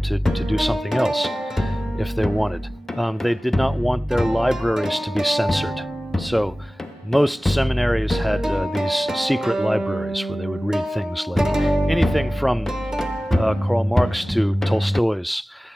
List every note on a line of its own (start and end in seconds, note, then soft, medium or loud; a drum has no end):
0.00 0.73 G1 medium
0.26 0.60 A#3 medium
0.26 frame drum medium
0.58 0.91 D#4 medium
0.92 0.99 D4 medium
0.92 frame drum medium
0.99 1.05 D#4 medium
1.05 1.24 D4 medium
1.24 1.49 C4 medium
1.24 frame drum medium
1.50 1.57 C4 soft
1.57 2.70 G1 medium
1.57 2.84 A#3 medium
1.57 frame drum medium
2.23 frame drum medium
2.89 frame drum medium
3.20 frame drum medium
3.53 4.66 G1 medium
3.53 frame drum medium
4.11 4.17 D4 soft
4.17 4.51 C4 medium
4.17 frame drum medium
4.51 4.76 F4 medium
4.76 4.84 D4 medium
4.84 5.18 D#4 medium
4.84 frame drum medium
5.16 5.51 D4 medium
5.16 frame drum medium
5.49 6.62 G1 medium
5.49 6.78 C4 medium
5.49 frame drum medium
6.14 frame drum medium
6.80 frame drum medium
7.13 frame drum medium
7.45 8.58 G1 medium
7.45 frame drum medium
8.10 8.44 A#3 medium
8.10 frame drum medium
8.44 8.77 D#4 medium
8.75 9.09 D4 medium
8.75 frame drum medium
9.08 9.42 C4 medium
9.08 frame drum medium
9.43 10.68 G3 medium
10.73 11.38 D#4 medium
11.36 11.93 G1 loud
11.36 11.45 D4 medium
11.36 tombak dum medium
11.36 frame drum medium
11.45 11.51 D#4 medium
11.54 12.68 D4 medium
11.85 tombak ka soft
12.01 13.13 G1 medium
12.01 tombak dum medium
12.01 frame drum medium
12.66 12.92 C4 medium
12.66 tombak tek medium
12.66 frame drum medium
12.92 12.99 D4 medium
12.99 14.91 C4 medium
12.99 tombak tek medium
12.99 frame drum medium
13.31 13.87 G2 medium
13.31 tombak dum loud
13.31 frame drum medium
13.64 tombak ka soft
13.81 tombak ka soft
13.96 14.10 G2 medium
13.96 tombak dum medium
13.96 frame drum medium
14.29 14.99 G2 medium
14.62 tombak tek medium
14.62 frame drum medium
14.94 tombak tek medium
14.94 frame drum medium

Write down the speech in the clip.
to to do something else if they wanted. Um, they did not want their libraries to be censored. So most seminaries had uh, these secret libraries where they would read things like anything from uh, Karl Marx to Tolstoy's